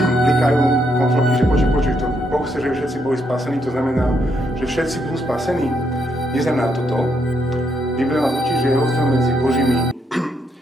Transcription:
0.00 1.41 E2 medium
0.00 1.41 B2 medium
0.00 1.45 F#5 medium
1.42 9.91 E2 medium
1.42 9.91 B2 medium
1.42 9.91 G5 medium
1.42 impact medium
3.97 impact soft

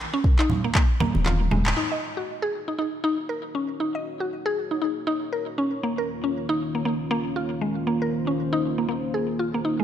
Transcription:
0.14 0.19 C#4 medium
0.24 kick loud
0.39 0.49 D#4 loud
0.39 clap medium
0.50 high conga medium
0.50 low conga medium
0.64 0.70 A#3 medium
0.75 0.83 A#3 medium
0.75 kick loud
0.75 clap medium
1.00 1.14 A#3 loud
1.00 high conga loud
1.00 low conga loud
1.15 1.48 D#1 loud
1.15 high conga loud
1.26 1.40 F4 medium
1.26 clap medium
1.26 high tom medium
1.26 high conga loud
1.41 high tom medium
1.51 1.73 D#1 loud
1.51 1.65 G#3 medium
1.51 mid tom medium
1.51 high conga medium
1.51 low conga medium
1.66 clap medium
1.66 mid tom medium
1.77 9.84 A#3 medium
1.77 1.90 D#4 medium
1.77 5.79 D#4 medium
1.77 5.80 F#4 medium
1.77 7.83 C#5 medium
1.92 2.01 D#5 medium
2.17 2.23 F#4 medium
2.42 2.52 G#4 loud
2.68 2.74 D#4 medium
2.78 2.87 D#4 medium
3.04 3.17 D#4 loud
3.29 3.43 A#4 medium
3.55 3.68 C#4 medium
3.80 3.94 D#4 medium
3.95 4.04 D#5 medium
4.20 4.26 F#4 medium
4.46 4.56 G#4 loud
4.71 4.77 D#4 medium
4.82 4.90 D#4 medium
5.07 5.21 D#4 loud
5.33 5.47 A#4 medium
5.58 5.71 C#4 medium
5.83 9.84 D#3 medium
5.83 5.97 A#3 medium
5.83 9.84 C#4 medium
5.83 9.84 F4 medium
5.98 6.08 A#4 medium
6.24 6.29 C#4 medium
6.49 6.59 D#4 loud
6.75 6.80 A#3 medium
6.85 6.93 A#3 medium
7.11 7.24 A#3 loud
7.36 7.50 F4 medium
7.61 7.75 G#3 medium
7.87 8.00 A#3 medium
7.87 9.84 C5 medium
8.02 8.11 A#4 medium
8.27 8.33 C#4 medium
8.53 8.63 D#4 loud
8.78 8.84 A#3 medium
8.89 8.97 A#3 medium
9.14 9.28 G#4 medium
9.39 9.47 F4 medium
9.54 9.60 A#3 medium
9.65 9.78 D#4 medium
9.80 9.84 G#3 medium

